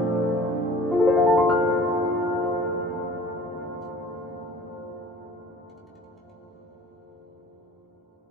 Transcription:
0.00 3.77 A#2 soft
0.00 3.78 F3 soft
0.00 3.79 A3 soft
0.00 3.79 C4 soft
0.00 3.80 D4 medium
0.91 5.66 F4 soft
0.99 5.74 A4 soft
1.07 5.82 C5 soft
1.17 5.91 F5 soft
1.26 6.01 A5 soft
1.38 6.12 C6 soft
1.49 6.24 F6 soft

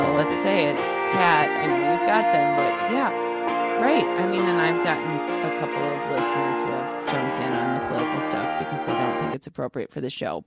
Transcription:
0.00 0.31 A#2 soft
0.00 0.75 A#2 medium
0.00 0.31 D3 medium
0.00 0.31 F3 medium
0.00 0.31 A#3 medium
0.00 0.30 D4 medium
0.00 0.80 D4 medium
0.00 7.03 D4 medium
0.00 0.29 A#4 medium
0.00 3.44 A#4 medium
0.00 7.03 F5 medium
0.31 1.65 F3 soft
0.31 0.76 F3 soft
0.31 0.76 A#3 soft
0.31 0.76 D4 soft
0.31 0.77 A#4 soft
0.76 1.22 A#2 medium
0.76 2.53 A#2 soft
0.76 1.22 D3 medium
0.76 1.22 F3 medium
0.76 1.22 A#3 medium
0.76 1.21 D4 medium
0.76 1.71 G4 medium
0.76 1.20 A#4 medium
1.21 1.66 F3 soft
1.21 1.67 A#3 soft
1.21 1.67 D4 soft
1.21 1.67 A#4 soft
1.67 3.43 F3 soft
1.67 2.12 F3 soft
1.67 2.12 A#3 soft
1.67 2.12 D4 medium
1.67 2.14 F4 medium
1.67 2.11 A#4 medium
2.12 2.57 F3 soft
2.12 2.57 A#3 soft
2.12 2.57 D4 soft
2.12 3.06 F4 medium
2.12 2.57 A#4 soft
2.57 3.45 A#2 soft
2.57 3.46 A#2 medium
2.57 3.47 D3 medium
2.57 3.47 F3 medium
2.57 3.48 A#3 medium
2.57 3.47 D4 medium
2.57 3.48 A#4 medium
3.04 4.38 A#3 medium
3.47 4.36 A#2 medium
3.47 3.93 A#2 medium
3.47 3.93 D3 medium
3.47 3.93 F3 medium
3.47 3.93 A#3 medium
3.47 3.92 D4 medium
3.47 7.04 G#4 medium
3.47 3.91 A#4 medium
3.92 5.26 F3 soft
3.92 4.37 F3 soft
3.92 4.38 A#3 soft
3.92 4.38 D4 soft
3.92 4.37 A#4 soft
4.38 6.13 A#2 soft
4.38 4.82 A#2 medium
4.38 4.83 D3 medium
4.38 4.83 F3 medium
4.38 4.83 A#3 medium
4.38 4.82 D4 medium
4.38 4.81 A#4 medium
4.82 5.26 F3 soft
4.82 5.27 A#3 soft
4.82 5.28 D4 soft
4.82 5.27 A#4 soft
5.27 5.72 F3 medium
5.27 7.03 F3 soft
5.27 5.73 A#3 medium
5.27 5.72 D4 medium
5.27 5.71 A#4 medium
5.72 6.16 F3 soft
5.72 6.17 A#3 soft
5.72 6.17 D4 soft
5.72 6.17 A#4 medium
6.17 7.07 A#2 medium
6.17 7.04 A#2 medium
6.17 7.06 D3 medium
6.17 7.07 F3 medium
6.17 7.07 A#3 medium
6.17 7.07 D4 medium
6.17 7.08 A#4 medium
7.06 9.34 D#2 medium
7.06 7.52 D#3 medium
7.06 7.52 G3 medium
7.06 9.34 A#3 medium
7.06 7.52 A#3 medium
7.06 7.52 D#4 medium
7.06 9.34 G4 medium
7.06 7.51 G4 medium
7.06 9.34 G5 medium
7.52 8.87 A#2 soft
7.52 7.97 A#3 soft
7.52 7.97 D#4 medium
7.52 7.97 G4 medium
7.97 9.34 D#3 soft
7.97 8.43 D#3 medium
7.97 8.43 G3 medium
7.97 8.43 A#3 medium
7.97 8.43 D#4 medium
7.97 8.42 G4 medium
8.43 8.88 A#3 soft
8.43 8.88 D#4 soft
8.43 8.88 G4 soft
8.88 9.34 A#2 soft
8.88 9.33 G3 medium
8.88 9.34 A#3 medium
8.88 9.33 D#4 medium
8.88 9.32 G4 medium

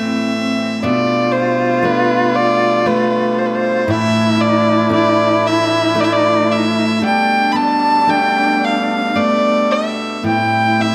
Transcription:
0.00 0.79 A2 medium
0.00 0.82 A2 medium
0.00 0.80 E3 soft
0.00 1.82 A3 medium
0.00 0.80 C4 medium
0.00 0.83 C4 medium
0.00 0.94 C4 soft
0.00 0.84 E4 medium
0.00 0.84 E5 medium
0.82 3.85 B2 medium
0.82 3.87 B2 medium
0.82 3.85 G3 medium
0.82 3.85 A3 medium
0.82 1.83 D4 medium
0.82 3.87 F4 loud
0.82 1.33 D5 medium
1.32 1.87 C5 medium
1.83 2.85 A3 medium
1.83 2.85 B3 medium
1.83 2.87 D4 medium
1.83 2.37 B4 medium
2.35 2.87 D5 medium
2.86 4.89 A3 medium
2.86 3.88 D4 medium
2.86 3.39 B4 medium
3.38 3.47 C5 medium
3.45 3.56 B4 medium
3.55 3.92 C5 medium
3.87 7.02 A2 medium
3.87 6.99 A2 medium
3.87 6.99 E3 medium
3.87 6.99 F3 medium
3.87 6.99 D4 medium
3.87 7.03 E4 loud
3.87 4.90 E4 medium
3.87 4.42 E5 medium
4.38 4.90 D4 medium
4.38 4.91 D5 medium
4.89 5.94 A3 medium
4.89 5.95 D4 medium
4.89 5.95 E4 medium
4.89 5.49 D5 medium
5.47 6.02 E5 medium
5.95 7.57 A3 medium
5.95 7.02 D4 soft
5.95 7.02 E4 medium
6.00 6.05 D5 medium
6.00 6.14 E5 medium
6.12 6.53 D5 medium
6.52 7.03 E5 medium
7.00 10.22 B2 medium
7.00 10.26 G3 medium
7.00 10.94 G3 medium
7.00 10.22 A3 medium
7.00 9.72 D4 medium
7.00 8.07 D4 medium
7.05 7.53 G5 medium
7.52 8.07 B3 medium
7.52 8.11 A5 medium
7.52 7.57 B5 medium
8.07 9.15 A3 medium
8.07 9.15 B3 medium
8.07 9.16 D4 medium
8.07 8.65 G5 medium
8.64 9.17 F5 medium
9.15 10.94 A3 soft
9.15 10.36 B3 medium
9.15 10.24 D4 medium
9.15 9.73 D5 medium
9.71 10.25 E5 medium
10.23 10.94 A2 medium
10.23 10.94 C4 medium
10.23 10.94 E4 medium
10.23 10.83 G5 medium
10.80 10.94 C4 soft
10.80 10.94 E5 medium

